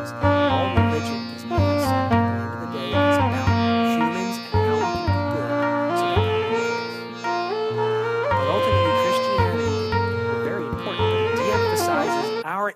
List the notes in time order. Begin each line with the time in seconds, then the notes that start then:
Already playing: A#2 F3 A#3
0.22 F3 D4, tabla tin, tabla ge
0.48 C4, tabla tin, tabla ge
0.75 A#3, tabla na, tabla ge
0.84 A#3
1.44 A#3
1.50 F4
1.58 D4, tabla tin, tabla ge
1.84 C4, tabla tin, tabla ge
2.06 A#2
2.11 A#3, tabla na, tabla ge
2.66 F3
2.92 D4, tabla tin, tabla ge
3.19 C4, tabla tin, tabla ge
3.26 A#3
3.33 C4
3.46 F3 A#3, tabla na, tabla ge
4.01 tabla na
4.07 A#3
4.53 A4, tabla tin, tabla ge
4.67 A#3
4.81 F4, tabla na
4.95 tabla ke
5.07 D4, tabla na, tabla ge
5.27 A#2
5.48 D4
5.62 tabla na
5.89 F3 F4
6.16 A4, tabla tin, tabla ge
6.43 A4
6.49 A#3
6.54 A#4
6.70 tabla tin
7.09 A#3
7.24 F4, tabla na
7.51 A4
7.70 A#2
7.77 A4, tabla tin
8.04 A#4
8.24 D5
8.31 F3 C5, tabla na, tabla ge
8.59 tabla te
8.72 tabla ge
8.85 tabla na
8.91 A#3
9.38 A#4, tabla na, tabla ge
9.44 A4
9.52 A#3 A#4
9.65 A4, tabla ge
9.92 A#4, tabla na, tabla ge
10.12 A#2
10.45 tabla te
10.59 tabla te
10.73 F3, tabla ke
10.86 tabla te
10.99 A4, tabla tin, tabla ge
11.26 A#4
11.32 A#3
11.39 C5
11.53 A#4, tabla na, tabla ge
11.66 A4
11.79 F4, tabla te
11.93 A#3 D4
12.03 A4, tabla na
12.08 F4
12.22 A4
12.36 A#4